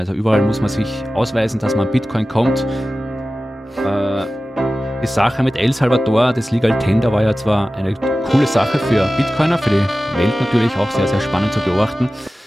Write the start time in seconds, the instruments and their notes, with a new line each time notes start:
0.32 grand piano C2 C3 C4 D4 G4 C5
1.65 grand piano C4 D4 G4 C5
2.44 grand piano C2 C3 C4 D4 G4 C5
3.77 grand piano C4 D4 G4 C5
4.56 grand piano C2 C3 C4 E4 G4 C5
5.89 grand piano C4 E4 G4 C5
6.69 grand piano C2 C3 C4 E4 G4 C5
8.02 grand piano C4 D#4 G4 C5
8.09 grand piano E4
8.29 tenor saxophone C4, grand piano D4 A#4
8.42 grand piano E4 C5
8.55 tenor saxophone E4, grand piano D5
8.69 grand piano G4 E5
8.81 grand piano C2 C3 C4 D4 G4 C5, tenor saxophone E4
9.62 tenor saxophone D4
9.88 tenor saxophone D4
10.14 tenor saxophone A#3, grand piano C4 D4 G4 C5
10.68 tenor saxophone C4
10.94 grand piano C2 C3 C4 D4 G4 C5
11.21 tenor saxophone D4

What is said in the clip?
Also überall muss man sich ausweisen, dass man Bitcoin kommt. Äh, die Sache mit El Salvador, das Legal Tender, war ja zwar eine coole Sache für Bitcoiner, für die Welt natürlich auch sehr, sehr spannend zu beobachten.